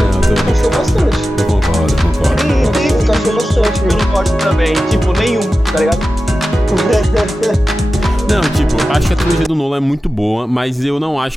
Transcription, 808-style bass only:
0.00 0.18 D#1 medium
0.23 0.33 G#1 medium
0.48 0.59 G#1 medium
0.88 1.05 G#1 medium
1.13 1.20 G#1 loud
1.49 1.59 G#1 loud
1.88 2.19 D#1 medium
2.24 2.35 G#1 medium
2.49 2.60 G#1 medium
2.89 3.06 G#1 loud
3.14 3.22 G#1 loud
3.50 3.61 G#1 loud
3.90 4.21 D#1 medium
4.26 4.36 G#1 medium
4.51 4.62 G#1 medium
4.91 5.08 G#1 loud
5.16 5.24 G#1 loud
5.52 5.63 G#1 loud
5.92 6.23 D#1 medium
6.28 6.38 G#1 medium
6.53 6.63 G#1 medium
6.93 7.10 G#1 medium
7.18 7.25 G#1 loud
7.54 7.64 G#1 loud
7.93 8.25 D#1 medium
8.29 8.40 G#1 medium
8.55 8.65 G#1 medium
8.94 9.11 G#1 medium
9.20 9.46 G#1 medium

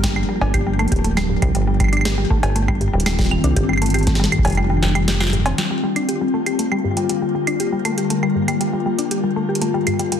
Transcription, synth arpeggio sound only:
0.03 0.10 G3 medium
0.16 0.20 G3 medium
0.29 0.39 G3 medium
0.41 0.48 D4 medium
0.54 0.61 G4 medium
0.67 0.73 G3 medium
0.79 0.86 A3 loud
0.92 1.02 G4 medium
1.04 1.15 A3 medium
1.17 1.21 G3 loud
1.30 1.34 G2 medium
1.42 1.49 G3 loud
1.55 1.62 G3 medium
1.67 1.72 G3 medium
1.80 1.90 G3 medium
1.93 1.99 D4 medium
2.05 2.12 G4 medium
2.18 2.25 G3 medium
2.30 2.37 A3 loud
2.43 2.53 G4 medium
2.56 2.66 A3 medium
2.68 2.72 G3 loud
2.81 2.85 G2 medium
2.93 3.00 G3 loud
3.06 3.13 G3 medium
3.19 3.23 G3 medium
3.31 3.42 G3 medium
3.44 3.51 D4 medium
3.56 3.63 G4 medium
3.69 3.76 G3 medium
3.82 3.89 A3 loud
3.94 4.05 G4 medium
4.07 4.17 A3 medium
4.20 4.24 G3 loud
4.32 4.36 G2 medium
4.45 4.52 G3 loud
4.57 4.64 G3 medium
4.70 4.74 G3 medium
4.82 4.93 G3 medium
4.95 5.02 G3 loud
5.08 5.12 G4 medium
5.20 5.27 G3 medium
5.33 5.43 G2 medium
5.46 5.56 C4 medium
5.58 5.65 G3 medium
5.71 5.75 G3 medium
5.83 5.94 G3 medium
5.96 6.03 D4 medium
6.09 6.15 G4 medium
6.21 6.28 G3 medium
6.34 6.41 A3 loud
6.46 6.57 G4 medium
6.59 6.69 A3 medium
6.72 6.76 G3 loud
6.84 6.88 G2 medium
6.97 7.04 G3 loud
7.09 7.16 G3 medium
7.22 7.26 G3 medium
7.35 7.45 G3 medium
7.47 7.54 D4 medium
7.60 7.67 G4 medium
7.72 7.79 G3 medium
7.85 7.92 A3 medium
7.98 8.08 G4 medium
8.10 8.21 A3 medium
8.23 8.27 G3 loud
8.35 8.40 G2 medium
8.48 8.55 G3 loud
8.61 8.68 G3 medium
8.73 8.77 G3 medium
8.86 8.96 G3 medium
8.98 9.05 D4 medium
9.11 9.18 G4 medium
9.24 9.31 G3 medium
9.36 9.43 A3 loud
9.49 9.59 G4 medium
9.61 9.72 A3 medium
9.74 9.78 G3 loud
9.87 9.91 G2 medium
9.99 10.06 G3 loud
10.12 10.19 G3 medium

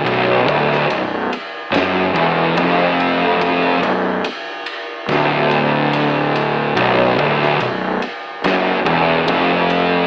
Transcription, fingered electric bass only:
0.06 0.45 B0 medium
0.48 0.87 D1 loud
0.89 1.28 B0 medium
1.72 2.12 F#1 loud
2.15 2.54 E1 loud
2.57 3.79 F1 medium
3.81 4.21 B0 medium
5.08 6.72 D1 medium
6.77 7.16 B0 medium
7.19 7.58 D1 medium
7.60 7.99 B0 medium
8.44 8.83 F#1 medium
8.86 9.25 E1 medium
9.29 10.06 F1 loud

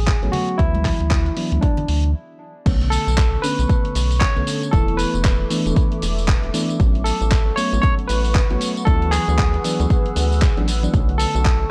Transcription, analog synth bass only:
0.00 0.14 A1 loud
0.23 0.29 A1 medium
0.59 0.91 D2 loud
1.00 1.30 D2 medium
1.52 1.59 D2 medium
1.88 2.14 D2 loud
2.66 2.98 B1 loud
3.07 3.37 B1 medium
3.59 3.66 B1 medium
3.95 4.27 B1 loud
4.37 4.43 B1 medium
4.73 5.05 E1 medium
5.14 5.44 E1 medium
5.66 5.72 E1 loud
6.02 6.34 E1 loud
6.43 6.50 E1 medium
6.80 7.12 A1 medium
7.21 7.51 A1 medium
7.73 7.79 A1 medium
8.09 8.41 A1 loud
8.50 8.57 A1 medium
8.87 9.19 D2 loud
9.28 9.58 D2 medium
9.80 9.86 D2 medium
10.16 10.48 D2 loud
10.57 10.87 A1 medium
10.94 11.26 B1 loud
11.35 11.65 B1 medium

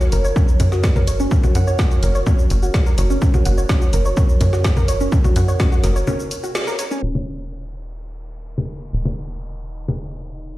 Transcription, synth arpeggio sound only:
0.01 0.12 F#4 medium
0.12 0.21 A#4 medium
0.24 0.29 C#5 medium
0.36 0.45 C#4 loud
0.72 0.80 F#4 medium
0.96 1.04 A#4 medium
1.07 1.16 C#5 medium
1.20 1.28 C#4 medium
1.31 1.37 C#4 medium
1.44 1.49 F#4 medium
1.55 1.67 F#5 medium
1.67 1.72 C#5 medium
1.79 1.88 C#4 medium
1.91 2.02 F#4 medium
2.03 2.12 A#4 medium
2.15 2.20 C#5 medium
2.27 2.35 C#4 medium
2.63 2.71 F#4 medium
2.86 2.95 A#4 medium
2.98 3.07 C#5 medium
3.10 3.18 C#4 loud
3.22 3.27 C#4 medium
3.34 3.39 F#4 medium
3.45 3.57 F#5 medium
3.58 3.63 C#5 medium
3.69 3.78 C#4 medium
3.82 3.93 F#4 medium
3.93 4.02 A#4 medium
4.05 4.10 C#5 medium
4.17 4.26 C#4 loud
4.53 4.61 F#4 medium
4.77 4.85 A#4 medium
4.88 4.97 C#5 medium
5.01 5.09 C#4 medium
5.12 5.17 C#4 medium
5.24 5.29 F#4 medium
5.36 5.48 F#5 medium
5.48 5.53 C#5 medium
5.60 5.69 C#4 medium
5.72 5.83 F#4 medium
5.84 5.92 A#4 medium
5.96 6.01 C#5 medium
6.07 6.16 C#4 loud
6.43 6.52 F#4 medium
6.67 6.76 A#4 medium
6.79 6.88 C#5 medium
6.91 6.99 C#4 loud

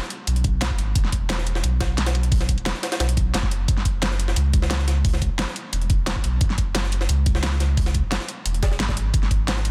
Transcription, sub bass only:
0.27 0.69 B1 loud
0.78 0.94 G#1 loud
0.95 1.62 E1 loud
1.64 2.56 B1 loud
2.58 2.73 E1 medium
3.00 3.34 B1 loud
3.34 3.67 F#1 medium
3.68 4.35 F#1 loud
4.37 5.29 C#2 loud
5.30 5.46 F#1 medium
5.73 6.14 E1 loud
6.24 6.40 B1 loud
6.41 7.08 F#1 loud
7.09 8.02 C#2 loud
8.03 8.19 F#1 medium
8.46 8.79 E1 loud
8.80 9.12 G#1 loud
9.14 9.70 G#1 loud

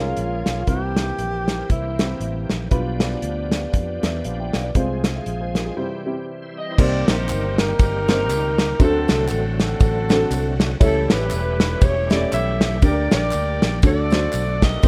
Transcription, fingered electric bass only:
0.00 0.14 C2 medium
0.17 0.42 A#1 medium
0.47 0.65 B1 medium
0.68 1.11 C2 medium
1.18 1.62 A#1 medium
1.70 2.13 C2 medium
2.20 2.45 A1 medium
2.51 2.68 A#1 medium
2.72 3.15 B1 medium
3.22 3.65 D2 medium
3.74 3.99 F2 medium
4.03 4.21 E2 medium
4.25 4.50 A#1 medium
4.55 4.72 B1 medium
4.75 5.18 C2 medium
5.26 5.69 A#1 medium
6.79 7.03 C2 loud
7.08 7.31 A#1 loud
7.29 7.72 G1 medium
7.80 8.30 G1 medium
8.30 8.72 C#2 loud
8.80 9.05 D2 loud
9.09 9.27 C2 loud
9.31 9.73 A1 medium
9.81 10.23 A1 loud
10.30 10.73 C2 loud
10.81 11.06 C#2 loud
11.12 11.29 A1 loud
11.32 11.74 E1 medium
11.82 12.25 E1 medium
12.33 12.82 B1 loud
12.82 13.07 D2 loud
13.13 13.30 A#1 loud
13.34 13.58 D2 loud
13.63 13.80 A#1 loud
13.84 14.26 D2 loud
14.34 14.76 B1 loud
14.84 14.88 C2 medium

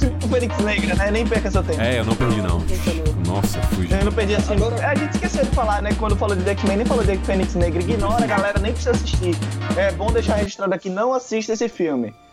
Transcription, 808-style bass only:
0.02 0.61 F2 medium
0.59 0.96 C2 loud
0.97 1.33 C2 loud
1.35 1.52 A#1 medium
1.55 2.10 F2 medium
2.49 2.86 D#2 loud
2.87 3.04 C#2 loud
3.06 3.65 G#2 medium
3.63 4.00 D#2 loud
4.01 4.38 D#2 loud
4.39 4.56 C#2 loud
4.57 5.16 G#2 medium
5.15 5.51 A#1 loud
5.53 5.89 C2 loud
5.91 6.08 A#1 loud
6.10 6.68 F2 medium
6.67 7.03 C2 loud
7.05 7.41 C2 loud
7.43 7.60 A#1 loud
7.61 8.17 F2 medium
8.56 8.93 D#2 loud
8.95 9.12 C#2 loud
9.13 9.72 G#2 medium
9.71 10.07 D#2 loud
10.09 10.45 D#2 loud

